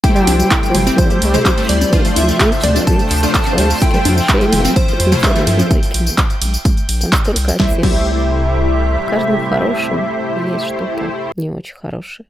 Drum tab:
CC |----------------|----------------|----------------|----------------|
RD |--x---x---x---x-|--x---x---x---x-|--x---x---x---x-|--x---x---x---x-|
HH |xxoxxxoxxxoxxxox|xooxxxoxxxoxxxox|xxoxxxoxxxoxxxox|xooxxxoxxxoxxxox|
TB |xx-xxx-xxx-xxx-x|xx-xxx-xxx-xxx-x|xx-xxx-xxx-xxx-x|xx-xxx-xxx-xxx-x|
CP |----x-------x---|----x-------x---|----x-------x---|----x-------x---|
SD |----------------|----------------|----------------|----------------|
T2 |------o----o----|------o---------|------o----o----|----------------|
CG |--o---------o--o|--o---o---------|--o---------o--o|----------------|
BD |o---o---o---o---|o---o---o---o---|o---o---o---o---|o---o---o---o---|

CC |--x-------------|----------------|
RD |----------------|----------------|
HH |----------------|----------------|
TB |----------------|----------------|
CP |----------------|----------------|
SD |o---------------|----------------|
T2 |----------------|----------------|
CG |----------------|----------------|
BD |o-o-------------|----------------|